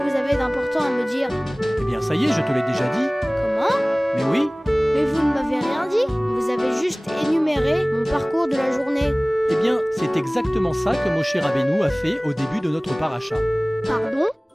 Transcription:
0.00 1.49 D4 loud
0.00 0.35 C#5 medium
0.32 0.48 F#2 medium
0.32 0.81 B4 loud
0.32 kick medium
0.32 closed hi-hat soft
0.79 1.03 B3 soft
0.79 1.03 D4 soft
0.79 1.04 F#4 medium
0.79 snare soft
0.79 closed hi-hat soft
0.83 1.27 B4 medium
1.28 1.52 F#1 medium
1.28 1.51 B3 medium
1.28 1.52 D4 medium
1.28 1.52 F#4 soft
1.28 1.42 F#4 medium
1.28 snare soft
1.45 snare soft
1.53 1.75 A1 medium
1.58 1.81 A4 medium
1.58 snare medium
1.77 2.41 A1 medium
1.77 3.25 F#4 loud
1.77 2.28 G4 medium
1.77 kick medium
1.77 closed hi-hat soft
2.26 2.50 A3 soft
2.26 2.50 D4 soft
2.26 2.50 E4 medium
2.26 2.80 E5 medium
2.26 snare medium
2.26 closed hi-hat soft
2.75 2.98 A3 medium
2.75 2.98 D4 soft
2.75 2.98 E4 medium
2.75 3.29 D5 medium
2.75 snare medium
2.75 closed hi-hat soft
3.22 3.39 A1 medium
3.22 4.64 E4 loud
3.22 kick medium
3.22 closed hi-hat soft
3.27 3.72 C#5 loud
3.69 3.93 A3 medium
3.69 3.94 C#4 soft
3.69 3.94 E4 medium
3.69 4.24 C#5 loud
3.69 snare medium
3.69 closed hi-hat soft
4.18 4.41 A3 medium
4.18 4.42 C#4 medium
4.18 4.42 E4 medium
4.18 snare medium
4.18 closed hi-hat soft
4.22 4.45 G4 medium
4.64 5.28 D2 medium
4.64 5.61 D4 medium
4.64 5.11 A4 loud
4.64 kick medium
4.64 closed hi-hat soft
5.13 5.36 A3 medium
5.13 5.36 D4 medium
5.13 5.36 F#4 medium
5.13 snare soft
5.13 closed hi-hat soft
5.17 5.60 D4 loud
5.60 5.83 A3 soft
5.60 6.09 C#4 medium
5.60 5.84 D4 medium
5.60 5.73 E4 medium
5.60 5.84 F#4 medium
5.60 snare medium
5.60 closed hi-hat soft
5.91 7.05 F#4 medium
6.08 6.25 A1 medium
6.08 6.79 B3 medium
6.08 kick medium
6.08 closed hi-hat soft
6.56 6.79 A3 medium
6.56 6.80 D4 medium
6.56 6.80 F#4 medium
6.56 snare soft
6.90 snare soft
7.05 7.30 A3 medium
7.05 7.30 D4 medium
7.05 7.30 F#4 medium
7.05 snare medium
7.23 snare medium
7.33 7.55 D4 medium
7.33 7.43 G4 medium
7.55 8.19 F#1 medium
7.55 8.02 A4 loud
7.55 kick medium
7.55 closed hi-hat soft
8.05 8.28 A3 medium
8.05 8.28 C#4 medium
8.05 8.29 F#4 medium
8.05 8.56 A4 medium
8.05 snare soft
8.05 closed hi-hat soft
8.52 8.76 A3 medium
8.52 8.76 C#4 medium
8.52 8.76 F#4 medium
8.52 9.06 B4 medium
8.52 snare medium
8.52 closed hi-hat soft
9.01 9.17 C#2 medium
9.01 9.98 A4 loud
9.01 kick medium
9.01 closed hi-hat soft
9.48 9.71 A3 medium
9.48 9.71 C#4 medium
9.48 9.72 F#4 medium
9.48 snare soft
9.48 closed hi-hat soft
9.97 10.19 A3 medium
9.97 10.20 C#4 soft
9.97 10.20 F#4 medium
9.97 10.25 F#4 medium
9.97 snare medium
9.97 closed hi-hat soft
10.23 10.47 E4 medium
10.44 11.07 B1 medium
10.44 10.69 F#4 medium
10.44 kick medium
10.44 closed hi-hat soft
10.70 10.95 F#4 medium
10.92 11.15 B3 medium
10.92 11.15 D4 medium
10.92 11.15 F#4 medium
10.92 11.44 D5 loud
10.92 snare medium
10.92 closed hi-hat soft
11.39 11.63 B3 medium
11.39 11.63 D4 soft
11.39 11.63 F#4 medium
11.39 11.92 C#5 loud
11.39 snare medium
11.39 closed hi-hat soft
11.88 12.05 F#2 medium
11.88 12.35 B4 medium
11.88 kick medium
11.88 closed hi-hat soft
12.37 12.59 B3 medium
12.37 12.60 D4 soft
12.37 12.60 F#4 medium
12.37 snare medium
12.37 closed hi-hat soft
12.61 12.84 F#4 medium
12.85 13.10 B3 soft
12.85 13.10 D4 soft
12.85 13.09 F#4 medium
12.85 13.10 F#4 medium
12.85 snare medium
12.85 closed hi-hat soft
13.10 13.30 G4 medium
13.30 13.78 A4 medium
13.35 13.98 A1 medium
13.35 kick medium
13.35 closed hi-hat soft
13.81 14.05 A4 medium
13.81 snare medium
13.81 closed hi-hat soft
13.86 14.08 A3 medium
13.86 14.08 D4 soft
13.86 14.08 E4 medium
14.05 14.29 C#5 medium

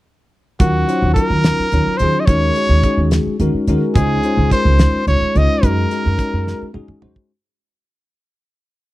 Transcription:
0.60 0.82 D#2 medium
0.60 0.85 F#3 medium
0.60 0.85 C#4 medium
0.60 0.86 D#4 medium
0.60 0.86 F4 medium
0.60 1.12 F#4 medium
0.60 0.86 A#4 medium
0.60 kick loud
0.60 closed hi-hat medium
0.87 1.13 F#3 medium
0.87 1.14 C#4 medium
0.87 1.14 D#4 medium
0.87 1.14 F4 medium
0.87 1.14 C5 medium
0.87 closed hi-hat medium
1.02 1.13 D#2 medium
1.14 1.67 F#3 medium
1.14 1.67 C#4 soft
1.14 1.67 D#4 medium
1.14 1.67 F4 soft
1.14 1.99 A#4 medium
1.14 1.68 A#4 medium
1.14 kick medium
1.14 closed hi-hat medium
1.30 1.51 D#2 medium
1.44 snare loud
1.44 closed hi-hat medium
1.59 muted upright bass stroke soft
1.72 1.83 D#2 medium
1.72 1.98 F#3 medium
1.72 1.98 C#4 soft
1.72 1.98 D#4 medium
1.72 1.98 F4 soft
1.72 1.98 C#5 medium
1.72 closed hi-hat medium
1.87 muted upright bass stroke soft
1.97 2.11 D#2 medium
1.97 2.28 F#3 medium
1.97 2.27 C#4 medium
1.97 2.27 D#4 soft
1.97 2.22 C5 medium
1.97 closed hi-hat medium
2.02 2.29 F4 soft
2.02 2.29 G#4 medium
2.20 2.27 D#5 medium
2.26 2.49 D#2 medium
2.26 2.53 G#3 medium
2.26 2.53 C#4 medium
2.26 2.54 D#4 medium
2.26 2.54 F#4 medium
2.26 2.54 A#4 medium
2.26 3.11 C#5 loud
2.26 kick medium
2.26 closed hi-hat medium
2.56 2.81 G#3 medium
2.56 2.81 C#4 medium
2.56 2.82 D#4 medium
2.56 2.82 F#4 soft
2.56 2.82 C#5 medium
2.56 closed hi-hat medium
2.69 2.80 D#2 medium
2.83 3.35 G#3 medium
2.83 3.35 C#4 soft
2.83 3.35 D#4 medium
2.83 3.35 F#4 medium
2.83 3.35 G#4 medium
2.83 kick medium
2.83 closed hi-hat soft
2.97 3.19 D#2 medium
3.11 snare medium
3.11 closed hi-hat medium
3.26 muted upright bass stroke soft
3.40 3.50 D#2 medium
3.40 3.65 G#3 medium
3.40 3.65 C#4 medium
3.40 3.65 D#4 medium
3.40 3.66 F#4 medium
3.40 3.66 A#4 medium
3.40 closed hi-hat medium
3.54 muted upright bass stroke soft
3.67 3.78 D#2 medium
3.67 3.94 G#3 medium
3.67 3.94 C#4 medium
3.67 3.94 D#4 medium
3.67 3.96 F#4 medium
3.67 3.97 A#4 medium
3.67 closed hi-hat soft
3.95 4.17 C#2 medium
3.95 4.21 G#3 medium
3.95 4.21 C#4 medium
3.95 4.21 D#4 medium
3.95 4.21 F4 medium
3.95 4.47 G#4 medium
3.95 4.22 C5 medium
3.95 kick loud
3.95 closed hi-hat medium
4.23 4.49 G#3 medium
4.23 4.49 C#4 medium
4.23 4.49 D#4 soft
4.23 4.50 F4 medium
4.23 4.50 C5 medium
4.23 closed hi-hat soft
4.37 4.48 C#2 medium
4.51 5.02 G#3 medium
4.51 5.02 C#4 soft
4.51 5.02 D#4 medium
4.51 5.03 F4 medium
4.51 5.03 A#4 medium
4.51 5.04 C5 medium
4.51 kick medium
4.51 closed hi-hat medium
4.65 4.86 C#2 medium
4.79 snare loud
4.79 closed hi-hat medium
4.93 muted upright bass stroke soft
5.07 5.18 C#2 medium
5.07 5.33 G#3 medium
5.07 5.33 C#4 soft
5.07 5.33 D#4 soft
5.07 5.33 F4 soft
5.07 5.39 C#5 medium
5.07 5.34 C#5 medium
5.07 closed hi-hat medium
5.21 muted upright bass stroke soft
5.35 5.46 C#2 medium
5.35 5.62 G#3 medium
5.35 5.62 C#4 medium
5.35 5.62 D#4 soft
5.35 5.64 F4 medium
5.35 5.64 C5 medium
5.35 5.66 D#5 medium
5.35 closed hi-hat soft
5.63 5.85 F#2 medium
5.63 5.89 G#3 medium
5.63 5.89 C#4 medium
5.63 5.89 D#4 medium
5.63 5.89 F#4 medium
5.63 5.89 A#4 medium
5.63 6.76 A#4 medium
5.63 kick medium
5.63 closed hi-hat medium
5.91 6.16 G#3 medium
5.91 6.17 C#4 medium
5.91 6.17 D#4 soft
5.91 6.17 F#4 medium
5.91 6.17 A#4 medium
5.91 closed hi-hat medium
6.06 6.16 F#2 medium
6.18 6.69 G#3 medium
6.18 6.69 C#4 medium
6.18 6.69 D#4 medium
6.18 6.70 F#4 soft
6.18 6.70 A#4 medium
6.18 kick medium
6.18 closed hi-hat medium
6.33 6.54 F#2 medium
6.47 snare soft
6.62 muted upright bass stroke soft
6.74 6.85 F#2 medium
6.74 7.00 G#3 medium
6.74 7.00 C#4 medium
6.74 7.00 D#4 medium
6.74 7.00 F#4 medium
6.74 7.00 G#4 medium
6.74 mid tom medium
6.88 muted upright bass stroke soft
6.88 mid tom medium
7.02 7.13 F#2 medium
7.02 7.30 G#3 medium
7.02 7.31 C#4 medium
7.02 7.31 D#4 medium
7.02 7.31 F#4 medium
7.02 7.31 C5 medium
7.02 floor tom medium
7.16 kick medium

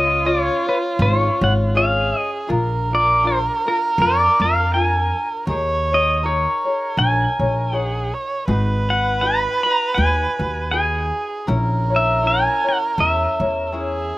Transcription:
0.00 0.47 C#2 medium
0.00 0.24 C#4 soft
0.00 0.24 F4 soft
0.00 1.76 F4 loud
0.00 0.24 C#5 medium
0.00 0.28 D#5 medium
0.24 0.67 C#4 medium
0.24 0.67 F4 medium
0.24 0.67 G#4 medium
0.24 0.65 C#5 medium
0.24 0.68 C#5 medium
0.67 1.00 C#4 soft
0.67 1.00 F4 medium
0.67 0.77 B4 medium
0.67 1.00 C#5 soft
0.99 1.27 G#1 loud
0.99 1.42 C#4 medium
0.99 1.43 F4 medium
0.99 1.42 G#4 medium
0.99 1.40 C#5 medium
0.99 1.44 C#5 medium
1.41 2.11 G#1 medium
1.41 1.74 C#4 soft
1.41 1.74 C#5 medium
1.41 1.52 F#5 loud
1.74 2.47 C#4 medium
1.74 2.48 F4 medium
1.74 2.47 G#4 medium
1.74 2.51 G#4 medium
1.74 2.48 C#5 medium
1.74 2.19 F5 medium
2.19 2.30 D#5 medium
2.47 3.47 A#1 medium
2.47 2.91 D4 medium
2.47 2.90 F4 loud
2.47 2.90 G#4 medium
2.47 2.89 A#4 loud
2.47 5.47 A#4 loud
2.90 3.23 D4 soft
2.90 3.22 F4 soft
2.90 3.23 A#4 medium
2.95 3.27 D5 medium
3.23 3.66 D4 medium
3.23 3.65 F4 medium
3.23 3.66 G#4 medium
3.23 3.64 A#4 medium
3.27 3.38 C5 medium
3.65 3.97 D4 soft
3.65 3.99 F4 soft
3.65 3.99 A#4 medium
3.65 3.77 A#4 medium
3.98 4.26 F2 loud
3.98 4.41 D4 medium
3.98 4.41 F4 medium
3.98 4.41 G#4 medium
3.98 4.40 A#4 medium
3.98 4.44 D5 medium
4.40 5.10 F2 medium
4.40 4.73 D4 soft
4.40 4.73 F4 soft
4.40 4.74 A#4 medium
4.40 4.74 F5 medium
4.73 5.49 D4 medium
4.73 5.49 F4 medium
4.73 5.48 G#4 medium
4.73 5.48 A#4 medium
4.73 5.28 G#5 medium
5.47 6.45 D#2 loud
5.47 5.91 D#4 medium
5.47 5.91 G#4 medium
5.47 5.91 A#4 medium
5.47 6.24 C#5 loud
5.47 5.90 C#5 loud
5.92 6.23 D#4 soft
5.92 6.23 G#4 soft
5.92 6.24 C#5 soft
5.92 6.26 D#5 medium
6.22 6.66 D#4 medium
6.22 6.65 G#4 medium
6.22 7.74 A#4 medium
6.22 6.65 A#4 medium
6.22 6.63 C#5 medium
6.22 7.02 C#5 medium
6.65 6.96 D#4 soft
6.65 6.97 G#4 soft
6.65 6.97 C#5 medium
6.97 7.25 A#1 medium
6.97 7.40 D#4 medium
6.97 7.39 G#4 medium
6.97 7.39 A#4 medium
6.97 7.38 C#5 medium
6.97 7.77 G#5 medium
7.39 8.10 A#1 medium
7.39 7.72 D#4 soft
7.39 7.72 G#4 soft
7.39 7.73 C#5 soft
7.72 8.48 D#4 medium
7.72 8.15 G#4 medium
7.72 8.48 G#4 medium
7.72 8.47 A#4 medium
7.72 8.48 C#5 medium
7.77 8.11 F#5 medium
8.14 8.47 C#5 medium
8.47 9.45 G#1 medium
8.47 8.90 D#4 medium
8.47 8.89 F#4 medium
8.47 8.90 G#4 medium
8.47 10.74 B4 loud
8.47 8.88 B4 medium
8.89 9.21 D#4 soft
8.89 9.21 F#4 soft
8.89 9.22 B4 medium
8.89 9.24 F#5 medium
9.21 9.65 D#4 medium
9.21 9.63 F#4 medium
9.21 9.64 G#4 medium
9.21 9.62 B4 medium
9.21 9.63 B5 medium
9.63 9.96 D#4 soft
9.63 9.96 F#4 soft
9.63 9.97 B4 soft
9.63 9.94 A#5 medium
9.94 10.25 D#2 medium
9.94 10.39 D#4 medium
9.94 10.39 F#4 medium
9.94 10.39 G#4 medium
9.94 10.38 B4 medium
9.94 10.70 G#5 medium
10.39 11.10 D#2 medium
10.39 10.72 D#4 soft
10.39 10.72 F#4 medium
10.39 10.72 B4 medium
10.71 11.47 D#4 medium
10.71 11.48 F#4 medium
10.71 11.47 G#4 medium
10.71 11.50 G#4 medium
10.71 11.48 B4 medium
10.71 11.27 G#5 medium
11.47 12.46 A#1 medium
11.47 11.90 C#4 medium
11.47 11.90 E4 loud
11.47 11.90 A#4 loud
11.47 13.66 A#4 loud
11.47 11.89 C#5 medium
11.90 12.21 C#4 soft
11.90 12.22 E4 soft
11.90 12.22 C#5 soft
11.96 12.27 E5 medium
12.22 12.65 C#4 medium
12.22 12.64 E4 medium
12.22 12.65 A#4 medium
12.22 12.63 C#5 medium
12.27 12.68 G#5 medium
12.64 12.98 C#4 soft
12.64 12.98 E4 soft
12.64 12.98 C#5 medium
12.69 12.77 F#5 medium
12.98 13.25 E2 medium
12.98 13.41 C#4 medium
12.98 13.40 E4 medium
12.98 13.40 A#4 medium
12.98 13.39 C#5 medium
12.98 14.13 E5 medium
13.40 14.10 E2 medium
13.40 13.71 C#4 soft
13.40 13.72 E4 soft
13.40 13.73 C#5 soft
13.66 13.74 A#4 medium
13.72 14.18 C#4 medium
13.72 14.18 E4 medium
13.72 14.18 G#4 medium
13.72 14.18 A#4 medium
13.72 14.18 C#5 medium

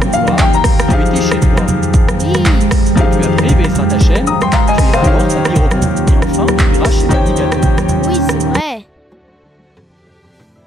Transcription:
0.00 0.86 D#2 medium
0.00 0.85 D#3 medium
0.00 5.00 D#3 medium
0.00 0.86 F3 medium
0.00 0.86 A#3 medium
0.00 0.86 D#4 medium
0.00 0.88 D#4 medium
0.00 0.86 G4 medium
0.00 0.87 C5 medium
0.00 0.87 C#5 medium
0.00 0.12 F5 medium
0.00 5.00 G5 medium
0.00 cross-stick loud
0.00 high conga medium
0.00 shaker medium
0.13 0.37 F5 medium
0.13 shaker medium
0.27 cross-stick medium
0.27 high conga medium
0.27 shaker soft
0.38 0.53 G5 medium
0.38 kick medium
0.38 clap medium
0.38 shaker medium
0.53 0.88 A#5 medium
0.53 shaker medium
0.64 kick loud
0.64 cross-stick loud
0.64 open hi-hat medium
0.64 shaker medium
0.79 cross-stick loud
0.79 shaker medium
0.89 5.00 F2 medium
0.89 2.92 F3 medium
0.89 5.00 G#3 medium
0.89 2.93 D#4 medium
0.89 2.94 G4 medium
0.89 2.94 G#4 medium
0.89 kick loud
0.89 shaker medium
0.94 2.95 F5 medium
1.06 high conga medium
1.06 shaker medium
1.16 shaker loud
1.31 cross-stick medium
1.31 shaker soft
1.42 kick medium
1.42 low conga medium
1.42 shaker medium
1.57 cross-stick medium
1.57 high conga medium
1.57 shaker medium
1.68 high conga medium
1.68 low conga medium
1.68 shaker medium
1.83 shaker soft
1.94 kick loud
1.94 shaker medium
2.08 cross-stick medium
2.08 high conga medium
2.08 shaker medium
2.20 shaker medium
2.34 cross-stick medium
2.34 high conga medium
2.34 shaker soft
2.45 kick loud
2.45 clap loud
2.45 shaker medium
2.61 shaker medium
2.71 kick medium
2.71 cross-stick loud
2.71 open hi-hat medium
2.71 shaker medium
2.86 shaker medium
2.95 4.74 F3 medium
2.95 4.74 D#4 medium
2.95 4.75 G4 medium
2.95 4.76 G#4 medium
2.95 kick loud
2.95 shaker medium
3.01 4.26 F5 medium
3.12 high conga medium
3.12 shaker medium
3.23 shaker loud
3.38 cross-stick loud
3.38 shaker soft
3.49 kick medium
3.49 low conga medium
3.49 shaker medium
3.64 cross-stick medium
3.64 high conga medium
3.64 shaker medium
3.75 high conga medium
3.75 low conga medium
3.75 shaker medium
3.90 shaker soft
4.01 kick loud
4.01 shaker medium
4.15 cross-stick medium
4.15 high conga medium
4.15 shaker medium
4.27 4.41 A#5 medium
4.27 4.41 D#6 medium
4.27 shaker medium
4.41 4.52 G5 medium
4.41 4.52 C6 medium
4.41 cross-stick medium
4.41 high conga medium
4.41 shaker soft
4.52 4.67 F5 medium
4.52 4.67 A#5 medium
4.52 kick loud
4.52 clap loud
4.52 shaker medium
4.67 4.93 D#5 medium
4.67 4.92 G#5 medium
4.67 shaker medium
4.78 kick medium
4.78 cross-stick loud
4.78 open hi-hat medium
4.78 shaker medium
4.93 5.04 C5 medium
4.93 5.06 F5 medium
4.93 cross-stick loud
4.93 shaker medium
5.02 8.61 D#2 medium
5.02 7.06 D#3 medium
5.02 8.61 D#3 medium
5.02 8.61 A#3 medium
5.02 8.61 C#4 medium
5.02 7.07 D#4 medium
5.02 8.61 F4 medium
5.02 7.07 G4 medium
5.02 8.61 G4 medium
5.02 7.08 C5 medium
5.02 7.08 C#5 medium
5.02 kick loud
5.02 shaker medium
5.07 7.09 F5 medium
5.19 high conga medium
5.19 shaker medium
5.30 shaker medium
5.45 cross-stick medium
5.45 shaker soft
5.56 kick medium
5.56 low conga medium
5.56 shaker medium
5.71 cross-stick medium
5.71 high conga medium
5.71 shaker medium
5.82 high conga medium
5.82 low conga medium
5.82 shaker medium
5.97 shaker medium
6.07 kick loud
6.07 shaker medium
6.22 cross-stick medium
6.22 high conga medium
6.22 shaker soft
6.34 shaker medium
6.48 cross-stick medium
6.48 high conga medium
6.48 shaker soft
6.59 kick loud
6.59 clap medium
6.59 shaker medium
6.74 shaker medium
6.85 kick medium
6.85 cross-stick loud
6.85 open hi-hat medium
6.85 shaker medium
7.00 shaker medium
7.09 8.61 D#3 medium
7.09 8.61 D#4 medium
7.09 8.61 G4 medium
7.09 8.61 C5 medium
7.09 kick loud
7.09 shaker medium
7.13 8.61 C#5 medium
7.13 8.61 G5 medium
7.26 high conga medium
7.26 shaker medium
7.36 shaker loud
7.52 cross-stick loud
7.52 shaker soft
7.62 kick medium
7.62 low conga medium
7.62 shaker medium
7.78 cross-stick medium
7.78 high conga medium
7.78 shaker soft
7.89 high conga medium
7.89 low conga medium
7.89 shaker medium
8.03 shaker medium
8.14 shaker medium
8.29 cross-stick medium
8.29 shaker soft
8.40 shaker medium
8.55 cross-stick medium
8.55 high conga medium
8.55 shaker medium

